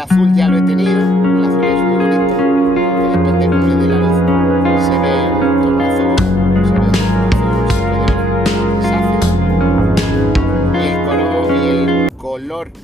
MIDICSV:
0, 0, Header, 1, 5, 480
1, 0, Start_track
1, 0, Key_signature, 6, "major"
1, 0, Tempo, 759494
1, 68, Time_signature, 4, 2, 24, 8
1, 7639, End_track
2, 0, Start_track
2, 0, Title_t, "Ambient pad"
2, 0, Program_c, 0, 92
2, 72, Note_on_c, 0, 54, 68
2, 72, Note_on_c, 0, 65, 57
2, 73, Note_on_c, 0, 61, 59
2, 74, Note_on_c, 0, 70, 75
2, 76, Note_on_c, 0, 68, 61
2, 1971, Note_off_c, 0, 54, 0
2, 1971, Note_off_c, 0, 65, 0
2, 1972, Note_off_c, 0, 68, 0
2, 1972, Note_off_c, 0, 70, 0
2, 1991, Note_on_c, 0, 68, 66
2, 1992, Note_on_c, 0, 53, 68
2, 1992, Note_on_c, 0, 63, 58
2, 1994, Note_on_c, 0, 71, 78
2, 3890, Note_off_c, 0, 53, 0
2, 3890, Note_off_c, 0, 68, 0
2, 3891, Note_off_c, 0, 63, 0
2, 3891, Note_off_c, 0, 71, 0
2, 3908, Note_on_c, 0, 70, 75
2, 3909, Note_on_c, 0, 54, 67
2, 3911, Note_on_c, 0, 65, 64
2, 3911, Note_on_c, 0, 68, 61
2, 5809, Note_off_c, 0, 54, 0
2, 5809, Note_off_c, 0, 70, 0
2, 5810, Note_off_c, 0, 65, 0
2, 5825, Note_on_c, 0, 71, 76
2, 5831, Note_on_c, 0, 63, 61
2, 5832, Note_on_c, 0, 53, 68
2, 7639, Note_off_c, 0, 53, 0
2, 7639, Note_off_c, 0, 61, 0
2, 7639, Note_off_c, 0, 63, 0
2, 7639, Note_off_c, 0, 68, 0
2, 7639, Note_off_c, 0, 71, 0
2, 7639, End_track
3, 0, Start_track
3, 0, Title_t, "Clean electric guitar"
3, 0, Program_c, 1, 27
3, 65, Note_on_c, 1, 54, 65
3, 305, Note_on_c, 1, 61, 49
3, 544, Note_on_c, 1, 68, 52
3, 783, Note_off_c, 1, 61, 0
3, 786, Note_on_c, 1, 61, 47
3, 1028, Note_on_c, 1, 65, 60
3, 1262, Note_off_c, 1, 68, 0
3, 1265, Note_on_c, 1, 68, 52
3, 1506, Note_off_c, 1, 61, 0
3, 1509, Note_on_c, 1, 61, 51
3, 1744, Note_off_c, 1, 65, 0
3, 1747, Note_on_c, 1, 65, 56
3, 1983, Note_on_c, 1, 41, 65
3, 1986, Note_off_c, 1, 54, 0
3, 2222, Note_off_c, 1, 61, 0
3, 2225, Note_on_c, 1, 61, 51
3, 2461, Note_off_c, 1, 68, 0
3, 2463, Note_on_c, 1, 68, 49
3, 2701, Note_off_c, 1, 61, 0
3, 2703, Note_on_c, 1, 61, 52
3, 2938, Note_off_c, 1, 65, 0
3, 2941, Note_on_c, 1, 65, 59
3, 3181, Note_off_c, 1, 68, 0
3, 3183, Note_on_c, 1, 68, 51
3, 3420, Note_off_c, 1, 61, 0
3, 3422, Note_on_c, 1, 61, 52
3, 3661, Note_off_c, 1, 65, 0
3, 3664, Note_on_c, 1, 65, 54
3, 3900, Note_on_c, 1, 54, 67
3, 3905, Note_off_c, 1, 41, 0
3, 4141, Note_off_c, 1, 61, 0
3, 4143, Note_on_c, 1, 56, 52
3, 4380, Note_off_c, 1, 68, 0
3, 4382, Note_on_c, 1, 68, 54
3, 4624, Note_off_c, 1, 56, 0
3, 4627, Note_on_c, 1, 56, 50
3, 4863, Note_off_c, 1, 65, 0
3, 4866, Note_on_c, 1, 65, 60
3, 5106, Note_off_c, 1, 68, 0
3, 5108, Note_on_c, 1, 68, 49
3, 5346, Note_off_c, 1, 56, 0
3, 5349, Note_on_c, 1, 56, 55
3, 5586, Note_off_c, 1, 65, 0
3, 5588, Note_on_c, 1, 65, 56
3, 5824, Note_off_c, 1, 54, 0
3, 5829, Note_on_c, 1, 41, 67
3, 6069, Note_off_c, 1, 56, 0
3, 6071, Note_on_c, 1, 61, 54
3, 6308, Note_off_c, 1, 68, 0
3, 6311, Note_on_c, 1, 68, 56
3, 6544, Note_off_c, 1, 61, 0
3, 6547, Note_on_c, 1, 61, 51
3, 6787, Note_off_c, 1, 65, 0
3, 6789, Note_on_c, 1, 65, 62
3, 7021, Note_off_c, 1, 68, 0
3, 7023, Note_on_c, 1, 68, 52
3, 7261, Note_off_c, 1, 61, 0
3, 7264, Note_on_c, 1, 61, 55
3, 7504, Note_off_c, 1, 65, 0
3, 7507, Note_on_c, 1, 65, 57
3, 7639, Note_off_c, 1, 41, 0
3, 7639, Note_off_c, 1, 61, 0
3, 7639, Note_off_c, 1, 65, 0
3, 7639, Note_off_c, 1, 68, 0
3, 7639, End_track
4, 0, Start_track
4, 0, Title_t, "Analog synth bass"
4, 0, Program_c, 2, 38
4, 3908, Note_on_c, 2, 30, 95
4, 4250, Note_off_c, 2, 30, 0
4, 4274, Note_on_c, 2, 32, 81
4, 4613, Note_off_c, 2, 32, 0
4, 4627, Note_on_c, 2, 34, 81
4, 4869, Note_on_c, 2, 30, 98
4, 4879, Note_off_c, 2, 34, 0
4, 5803, Note_off_c, 2, 30, 0
4, 5824, Note_on_c, 2, 29, 100
4, 6168, Note_off_c, 2, 29, 0
4, 6182, Note_on_c, 2, 32, 84
4, 6527, Note_off_c, 2, 32, 0
4, 6544, Note_on_c, 2, 30, 88
4, 6774, Note_off_c, 2, 30, 0
4, 7639, End_track
5, 0, Start_track
5, 0, Title_t, "Drums"
5, 3903, Note_on_c, 9, 42, 57
5, 3906, Note_on_c, 9, 36, 96
5, 3967, Note_off_c, 9, 42, 0
5, 3970, Note_off_c, 9, 36, 0
5, 4385, Note_on_c, 9, 42, 70
5, 4386, Note_on_c, 9, 38, 89
5, 4448, Note_off_c, 9, 42, 0
5, 4449, Note_off_c, 9, 38, 0
5, 4625, Note_on_c, 9, 36, 79
5, 4688, Note_off_c, 9, 36, 0
5, 4867, Note_on_c, 9, 36, 72
5, 4868, Note_on_c, 9, 42, 62
5, 4930, Note_off_c, 9, 36, 0
5, 4931, Note_off_c, 9, 42, 0
5, 5106, Note_on_c, 9, 36, 73
5, 5169, Note_off_c, 9, 36, 0
5, 5345, Note_on_c, 9, 42, 64
5, 5346, Note_on_c, 9, 38, 91
5, 5409, Note_off_c, 9, 42, 0
5, 5410, Note_off_c, 9, 38, 0
5, 5825, Note_on_c, 9, 42, 57
5, 5888, Note_off_c, 9, 42, 0
5, 6303, Note_on_c, 9, 42, 66
5, 6304, Note_on_c, 9, 38, 100
5, 6366, Note_off_c, 9, 42, 0
5, 6367, Note_off_c, 9, 38, 0
5, 6543, Note_on_c, 9, 36, 85
5, 6606, Note_off_c, 9, 36, 0
5, 7639, End_track
0, 0, End_of_file